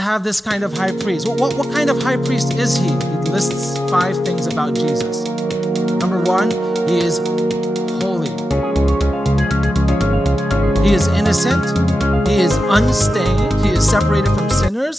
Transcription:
0.51 C#3 F3 A#3 F4 A#4, kick, closed hi-hat
0.76 closed hi-hat
0.88 closed hi-hat
1.01 kick, closed hi-hat
1.26 closed hi-hat
1.38 closed hi-hat
1.51 kick, closed hi-hat
1.63 closed hi-hat
1.76 closed hi-hat
1.88 closed hi-hat
2.01 kick, closed hi-hat
2.26 closed hi-hat
2.38 closed hi-hat
2.51 G#4, kick, closed hi-hat
2.76 closed hi-hat
2.88 closed hi-hat
3.01 kick, closed hi-hat
3.26 closed hi-hat
3.38 closed hi-hat
3.51 kick, closed hi-hat
3.63 closed hi-hat
3.76 closed hi-hat
3.88 closed hi-hat
4.01 kick, closed hi-hat
4.26 closed hi-hat
4.38 closed hi-hat
4.51 D#3 F#3 F#4 A#4, kick, closed hi-hat
4.76 closed hi-hat
4.88 closed hi-hat
5.01 kick, closed hi-hat
5.26 closed hi-hat
5.38 closed hi-hat
5.51 kick, closed hi-hat
5.63 closed hi-hat
5.76 closed hi-hat
5.88 closed hi-hat
6.01 kick, closed hi-hat
6.26 closed hi-hat
6.38 closed hi-hat
6.51 kick, closed hi-hat
6.76 closed hi-hat
6.88 closed hi-hat
7.01 kick, closed hi-hat
7.26 closed hi-hat
7.38 closed hi-hat
7.51 kick, closed hi-hat
7.63 closed hi-hat
7.76 closed hi-hat
7.88 closed hi-hat
8.01 kick, closed hi-hat
8.26 closed hi-hat
8.38 closed hi-hat
8.51 C#2 C#3 F3 G#3 C#4 F4 G#4 C#5, kick, closed hi-hat
8.63 G#4
8.76 C#2 C#4, closed hi-hat
8.88 C#5, closed hi-hat
9.01 C#2 C#4, kick, closed hi-hat
9.13 F5
9.26 C#2 F5, closed hi-hat
9.38 G#4, closed hi-hat
9.51 C#2 C#4, kick, closed hi-hat
9.63 G#4, closed hi-hat
9.76 C#2 C#4, closed hi-hat
9.88 C#4 F4 G#4 C#5, closed hi-hat
10.01 G#1 C#4, kick, closed hi-hat
10.13 F5
10.26 C#2 F5, closed hi-hat
10.38 G#4, closed hi-hat
10.51 G#1 C#4 F4 G#4 C#5, kick, closed hi-hat
10.63 G#4
10.76 G#1 C#4, closed hi-hat
10.88 C#5, closed hi-hat
11.01 F2 C#4, kick, closed hi-hat
11.13 F5
11.26 F2 F5, closed hi-hat
11.38 G#4, closed hi-hat
11.51 F2 C#4, kick, closed hi-hat
11.63 G#4, closed hi-hat
11.76 F2 C#4, closed hi-hat
11.88 C#5, closed hi-hat
12.01 C#2 C#4, kick, closed hi-hat
12.13 F5
12.26 C#2 C#4 F4 G#4 C#5 F5, closed hi-hat
12.38 G#4, closed hi-hat
12.51 G#1 C3 D#3 C4 D#4 G#4 C5, kick, closed hi-hat
12.63 G#4
12.76 G#1 C4, closed hi-hat
12.88 C5, closed hi-hat
13.01 G#1 C4, kick, closed hi-hat
13.13 D#5
13.26 G#1 D#5, closed hi-hat
13.38 G#4, closed hi-hat
13.51 G#1 C4, kick, closed hi-hat
13.63 G#4, closed hi-hat
13.76 G#1 C4, closed hi-hat
13.88 C4 D#4 G#4 C5, closed hi-hat
14.01 D#2 C4, kick, closed hi-hat
14.13 D#5
14.25 G#1 D#5, closed hi-hat
14.38 G#4, closed hi-hat
14.51 F#1 C4 D#4 F4 G#4 C5, kick, closed hi-hat
14.63 G#4, closed hi-hat

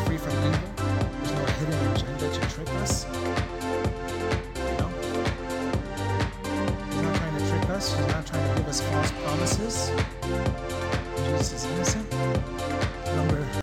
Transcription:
Already playing: D4
0.06 E3 C4 D4 E4 G4 D5, kick, closed hi-hat, shaker
0.18 closed hi-hat, shaker
0.30 G1, open hi-hat, shaker
0.42 C4 D4 E4 G4 D5, closed hi-hat, shaker
0.54 kick, clap, closed hi-hat, shaker
0.66 closed hi-hat, shaker
0.77 G1 C4 D4 E4 G4 E5, open hi-hat, shaker
0.89 closed hi-hat, shaker
1.01 C4 D4 E4 G4 G5, kick, closed hi-hat, shaker
1.13 closed hi-hat
1.25 G1, open hi-hat, shaker
1.36 C4 D4 E4 G4 E5, finger snap, closed hi-hat, shaker
1.48 kick, clap, closed hi-hat, shaker
1.60 closed hi-hat, shaker
1.72 G1 C4 D4 E4 G4 E5, open hi-hat, shaker
1.84 closed hi-hat, shaker
1.95 F3 C4 F4 A4, kick, closed hi-hat, shaker
2.07 closed hi-hat
2.19 F1, open hi-hat, shaker
2.31 C4 F4 A4, closed hi-hat, shaker
2.43 kick, clap, closed hi-hat, shaker
2.55 closed hi-hat, shaker
2.66 C2 C4 F4 C5, open hi-hat, shaker
2.78 closed hi-hat, shaker
2.90 C4 F4 D5, kick, closed hi-hat, shaker
3.02 closed hi-hat
3.14 F1, open hi-hat, shaker
3.25 C4 F4 D5, finger snap, closed hi-hat, shaker
3.37 kick, clap, closed hi-hat, shaker
3.49 C4 F4 A4, closed hi-hat
3.61 F1, open hi-hat, shaker
3.73 closed hi-hat, shaker
3.84 F4 A4, kick, closed hi-hat, shaker
3.96 closed hi-hat
4.08 F1, open hi-hat, shaker
4.20 C4 F4 A4, closed hi-hat, shaker
4.32 kick, clap, closed hi-hat, shaker
4.44 closed hi-hat, shaker
4.55 C2 C4 F4 C5, open hi-hat, shaker
4.67 closed hi-hat, shaker
4.79 C4 F4 D5, kick, closed hi-hat, shaker
4.91 closed hi-hat
5.03 F1, open hi-hat, shaker
5.14 C4 F4 D5, finger snap, closed hi-hat, shaker
5.26 kick, clap, closed hi-hat, shaker
5.38 C4 F4 A4, closed hi-hat
5.50 F1, open hi-hat, shaker
5.62 closed hi-hat, shaker
5.73 G3 D4 G4 A#4, kick, closed hi-hat, shaker
5.85 closed hi-hat
5.97 G1, open hi-hat, shaker
6.09 D4 G4 A#4, closed hi-hat, shaker
6.21 kick, clap, closed hi-hat, shaker
6.33 closed hi-hat, shaker
6.44 F1 D4 G4 C5, open hi-hat, shaker
6.56 closed hi-hat, shaker
6.68 D4 G4 D5, kick, closed hi-hat, shaker
6.80 closed hi-hat
6.91 G1, open hi-hat, shaker
7.03 D4 G4 D5, finger snap, closed hi-hat, shaker
7.15 kick, clap, closed hi-hat, shaker
7.27 D4 G4 A#4, closed hi-hat
7.39 G1, open hi-hat, shaker
7.51 closed hi-hat, shaker
7.62 E3 C4 D4 E4 G4 D5, finger snap, kick, closed hi-hat, shaker
7.74 closed hi-hat, shaker
7.86 G1, open hi-hat, shaker
7.98 C4 D4 E4 G4 D5, closed hi-hat, shaker
8.10 kick, clap, closed hi-hat, shaker
8.22 closed hi-hat, shaker
8.33 G1 C4 D4 E4 G4 E5, open hi-hat, shaker
8.45 closed hi-hat, shaker
8.57 C4 D4 E4 G4 G5, kick, closed hi-hat, reverse cymbal, shaker
8.69 closed hi-hat
8.81 G1, open hi-hat, shaker
8.92 C4 D4 E4 G4 G5, finger snap, closed hi-hat, shaker
9.04 kick, clap, closed hi-hat, shaker
9.16 C4 D4 E4 G4 D5, closed hi-hat
9.28 G1, open hi-hat, shaker
9.40 closed hi-hat, shaker
9.51 F3 C4 A4, kick, closed hi-hat, crash, shaker
9.63 closed hi-hat
9.75 F1, open hi-hat, shaker
9.87 C4 F4 A4, closed hi-hat, shaker
9.99 kick, clap, closed hi-hat, shaker
10.11 closed hi-hat, shaker
10.22 C2 C4 F4 C5, open hi-hat, shaker
10.34 closed hi-hat, shaker
10.46 C4 D5, kick, closed hi-hat, shaker
10.58 closed hi-hat
10.70 F1, open hi-hat, shaker
10.81 C4 F4 D5, finger snap, closed hi-hat, shaker
10.93 kick, clap, closed hi-hat, shaker
11.05 C4 F4 A4, closed hi-hat
11.17 F1, open hi-hat, shaker
11.29 closed hi-hat, shaker
11.40 C4 D4 F4 A4, kick, closed hi-hat, shaker
11.52 closed hi-hat
11.64 F1, open hi-hat, shaker
11.76 C4 F4 A4, closed hi-hat, shaker
11.88 kick, clap, closed hi-hat, shaker
11.99 closed hi-hat, shaker
12.11 C2 C4 F4 C5, open hi-hat, shaker
12.23 closed hi-hat, shaker
12.35 C4 F4 D5, kick, closed hi-hat, shaker
12.47 closed hi-hat
12.58 F1, open hi-hat, shaker
12.70 C4 F4 D5, finger snap, closed hi-hat, shaker
12.82 kick, clap, closed hi-hat, shaker
12.94 C4 F4 A4, closed hi-hat
13.06 F1, open hi-hat, shaker
13.18 closed hi-hat, shaker
13.29 G3 D4 A#4, kick, closed hi-hat, shaker
13.41 closed hi-hat
13.53 G1, open hi-hat, shaker

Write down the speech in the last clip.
free from evil. There's no hidden agenda to trick us. You know? He's not trying to trick us, he's not trying to give us false promises. And Jesus is innocent. Number